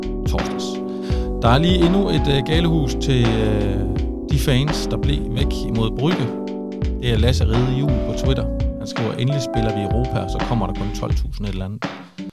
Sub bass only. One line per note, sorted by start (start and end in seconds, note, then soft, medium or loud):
0.04 0.24 E1 loud
1.11 1.41 G1 loud
1.83 2.13 E1 medium
2.18 2.37 D1 medium
2.54 3.92 A1 loud
4.21 4.25 G1 soft
4.31 4.62 G1 medium
4.69 4.99 F1 medium
5.04 5.34 F1 medium
5.40 5.70 E1 loud
5.76 5.95 E1 loud
7.06 7.16 G1 medium
7.17 7.48 E2 loud
7.54 7.74 E1 medium
7.89 8.09 D1 medium
8.13 8.23 E1 medium
8.25 8.75 A1 medium
9.56 9.66 G1 medium
10.28 10.38 G1 loud
10.40 11.01 F1 medium
11.11 11.61 E1 loud